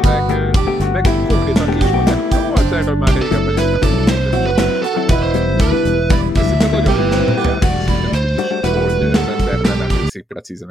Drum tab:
CC |------------------------------|------------------------------|------------------------------|x-----------------------------|
HH |x--x--x--x--x--x--x--x--x--x--|x--x--x--x--x--x--x--x--x--x--|x--x--x--x--x--x--x--x--------|---x--x--x--x--x--x--x--x--x--|
SD |---------o--o-----o-----o-----|------o-----o-----o-----o-----|------------------o-----o-----|------------o-----o-----o--o--|
T2 |------------------------------|------------------------------|--------------------------o---|------------------------------|
FT |------------------------------|------------------------------|----------------------------o-|------------------------------|
BD |o-----o-----o--o-----o-----o--|o-----o--------o--------------|o-----o-----o--o-----o--------|o--o-----------------o-----o--|